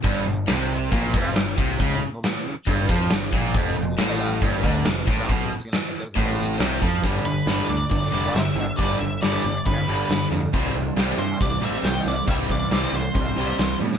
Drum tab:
HH |x---x---x---x---|x---x---x---x---|x---x---x---x---|x---x---x---x---|
SD |----o-----o-o---|----o-----ooo---|----o--o----o---|----o-------o---|
T1 |----------------|----------------|----------------|----------------|
BD |o-------o-o---o-|o-------o-o---o-|o-------o-o---o-|o-------o-----o-|

HH |x---x---x---x---|x---x---x---x---|x---x---x---x---|x---x---x---x---|
SD |----o----o--o---|----o----o--o---|----o-------o---|----o-------o--o|
T1 |----------------|----------------|----------------|--------------o-|
BD |o-------o-------|o-------o-------|o-------o-------|o-o-----o-------|